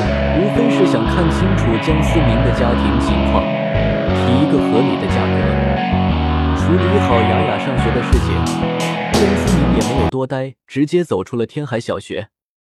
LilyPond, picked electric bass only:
\new Staff \with { instrumentName = "Picked electric bass" } { \clef bass \time 6/8 \key cis \dorian \tempo 4. = 59 cis,8 r16 cis8 r16 cis,8 gis,,8 r16 cis,16 | ais,,8. cis,8. cis,8 r8 gis,,16 r16 | fis,8 r16 fis8 r16 fis,8 cis,8 r16 fis,16 | dis,8. fis,8. fis,8 r8 cis,16 r16 |
e,8 r16 e8 r16 e,8 b,,8 r16 e,16 | }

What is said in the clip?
无非是想看清楚江思明的家庭情况，提一个合理的价格，处理好雅雅上学的事情。江思明也没有多待，直接走出了天海小学。